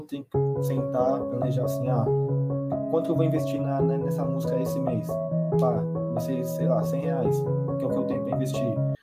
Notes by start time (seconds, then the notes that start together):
0.34 C#3 G#4
0.55 C#3 B4
0.77 C#4 C#5
0.98 G#3 B4 D#5
1.20 C#5
1.42 C#3 D#5
1.63 C#5 E5
1.85 C#3 D#5
2.06 C#3 G#4
2.28 C#3 B4
2.50 C#4 C#5
2.71 G#3 D#5 E5
3.15 C#3
3.36 C#5
3.58 C#3
3.79 E3 G#4
4.01 E3 B4
4.22 E4 C#5
4.44 B3 B4 D#5
4.66 C#5
4.87 E3 D#5
5.09 C#5 E5
5.30 E3 D#5
5.52 E3 G#4
5.73 E3 B4
5.95 E4 C#5
6.17 B3 C#5 D#5
6.59 E3
6.82 C#5
7.03 E3 B4
7.25 C#3 G#4
7.46 C#3 B4
7.68 C#4 C#5
7.89 G#3 B4 D#5
8.11 C#5
8.32 C#3 D#5
8.54 C#5 E5
8.76 C#3 D#5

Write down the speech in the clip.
tenho que sentar, planejar assim, ah, quanto eu vou investir na, nessa música esse mês? Pá, sei lá, 100 reais, que é o que eu tenho para investir.